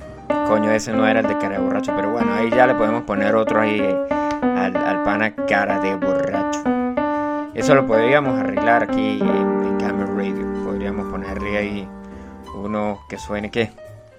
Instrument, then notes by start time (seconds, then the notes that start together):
grand piano
0.30 D4
0.93 C4
1.24 D4
1.56 C4
1.88 D4
2.20 A#3
2.52 D4
3.16 C#4
3.47 D4
3.79 C#4
4.11 D4
4.42 B3
4.75 D4
5.38 C#4
5.70 D4
6.02 C#4
6.34 D4
6.66 B3
6.97 D4
7.61 C4
7.93 D4
8.25 C4
8.57 D4
8.89 C4
9.21 G3
9.25 A#3
9.29 D4 G4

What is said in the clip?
Coño, ese no era el de Cara Borracho, pero bueno, ahí ya le podemos poner otro ahí al, al pana Cara de Borracho. Eso lo podríamos arreglar aquí en, en Camera Radio. Podríamos ponerle ahí uno que suene que.